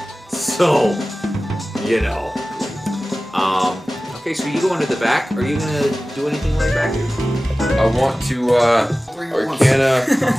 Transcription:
0.08 hi-hat pedal
0.33 snare
0.48 snare
0.59 hi-hat pedal
0.74 snare
0.84 high tom
0.99 snare
1.10 hi-hat pedal
1.24 high tom
1.34 floor tom
1.50 floor tom
1.60 hi-hat pedal
1.75 snare
1.85 snare
2.00 kick
2.10 hi-hat pedal
2.35 snare
2.51 snare
2.61 snare, hi-hat pedal
2.86 high tom
3.01 snare
3.12 snare, hi-hat pedal
3.38 snare
3.53 snare
3.63 snare, hi-hat pedal
3.88 snare
4.03 snare
4.15 hi-hat pedal
4.39 snare
4.54 snare
4.65 hi-hat pedal
4.79 snare
4.89 snare
5.05 snare
5.16 hi-hat pedal
5.31 high tom
5.41 floor tom
5.55 floor tom
5.67 hi-hat pedal
5.81 snare
5.91 snare
6.07 snare
6.18 snare, hi-hat pedal
6.32 snare
6.42 F1, kick, ride
6.51 snare
6.60 C5, snare
6.68 A#1 D5, kick, hi-hat pedal, ride
6.82 A3 C4 E4 F4 G4, ride
6.93 A1, kick, ride
7.08 snare, ride
7.17 C2 A3 C4 E4 F4 G4, kick, hi-hat pedal, ride
7.34 snare, ride
7.44 C#2, kick, ride
7.59 G#3 C#4 D#4 E4 B4, ride
7.69 B1 C#5, kick, hi-hat pedal, ride
7.85 snare, ride
7.95 F#2, kick, ride
8.20 C#2, kick, hi-hat pedal, ride

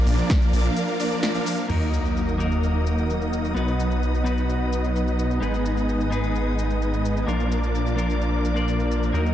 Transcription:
Already playing: F3 A#3 D4 A#4 D5 F5 D6
0.07 A#1, open hi-hat, ride, cabasa
0.18 F3 A#3 D4 A#4 D5, closed hi-hat, cabasa
0.30 kick, snare, closed hi-hat, ride, cabasa
0.42 closed hi-hat, cabasa
0.53 A#1, open hi-hat, ride, cabasa
0.65 F3 A#3 D4 A#4 F5, closed hi-hat, cabasa
0.77 closed hi-hat, ride, cabasa
0.88 closed hi-hat
1.00 F3 A#3 D4 A#4 D5, open hi-hat, ride, cabasa
1.11 closed hi-hat, cabasa
1.23 snare, closed hi-hat, ride, cabasa
1.35 F3 A#3 D4 A#4 F5, closed hi-hat, cabasa
1.46 open hi-hat, ride, cabasa
1.58 closed hi-hat, cabasa
1.68 D#2 F#3 A#3 D#4 F#4 A#4 D#5 F#5 D#6, crash, sub drop, cabasa
1.82 cabasa
1.94 cabasa
2.05 cabasa
2.17 cabasa
2.29 cabasa
2.38 A#3 D#4 F#4 A#4, cabasa
2.52 cabasa
2.63 cabasa
2.87 cabasa
2.98 cabasa
3.10 cabasa
3.22 cabasa
3.33 cabasa
3.45 cabasa
3.54 B1 F#3 B3 D#4 F#4 B4 D#5, cabasa
3.68 cabasa
3.80 cabasa
3.91 cabasa
4.03 cabasa
4.15 cabasa
4.24 B3 D#4 F#4 B4, cabasa
4.38 cabasa
4.49 cabasa
4.73 cabasa
4.84 cabasa
4.96 cabasa
5.08 cabasa
5.19 cabasa
5.31 cabasa
5.41 G#1 G#3 B3 D#4 G#4 B4 D#5 G#5 D#6, cabasa
5.54 cabasa
5.66 cabasa
5.77 cabasa
5.89 cabasa
6.01 cabasa
6.10 B3 D#4 G#4 B4, cabasa
6.24 cabasa
6.35 cabasa
6.59 cabasa
6.70 cabasa
6.82 cabasa
6.94 cabasa
7.05 cabasa
7.17 cabasa
7.27 A#1 F3 A#3 D4 F4 A#4 D5 F5 D6, cabasa
7.40 cabasa
7.52 cabasa
7.63 cabasa
7.75 cabasa
7.87 cabasa
7.96 A#3 D4 F4 A#4, cabasa
8.10 cabasa
8.22 cabasa
8.45 cabasa
8.54 A#3 D4 F4 D5, cabasa
8.68 cabasa
8.80 cabasa
8.91 cabasa
9.03 cabasa
9.13 D#2 F#3 A#3 D#4 F#4 A#4 D#5 F#5 D#6, cabasa
9.26 cabasa

